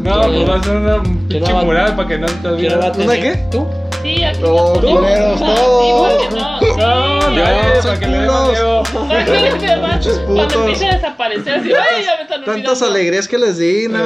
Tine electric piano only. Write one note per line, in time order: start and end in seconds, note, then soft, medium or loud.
0.00 0.19 G#3 soft
0.00 0.19 A#3 soft
0.00 0.20 E4 medium
1.45 2.03 G3 medium
1.45 2.04 A#3 medium
1.45 2.04 D#4 medium
1.45 2.24 G5 loud
2.69 2.88 F5 medium
3.10 3.53 C5 medium
3.51 3.94 C#5 medium
3.92 4.71 C5 medium
4.74 8.00 G3 medium
4.74 8.00 A#3 medium
4.74 8.00 D#4 medium
4.74 4.93 D#5 loud
5.15 5.48 F5 medium
5.50 5.57 D5 medium
5.56 6.41 D#5 medium
6.39 7.17 G5 medium
8.03 9.31 F5 loud
9.26 10.46 F3 medium
9.26 10.47 C4 medium
9.26 10.47 D#4 medium
9.26 9.69 D#5 loud
9.67 10.04 A#4 medium
10.03 10.09 B4 medium
10.08 11.05 C5 loud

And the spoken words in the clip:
No, pues va a ser una un pinche ¿Quién la mural para que no te ¿Quién la olvides. ¿Una qué? ¿Tú? Sí, aquí No, la foto. culeros, Sí, todos. porque no, No, sí. no, Ya, para que le Cuando empiece a desaparecer, así, ay, ya me están Tantas alegrías que les di, nada,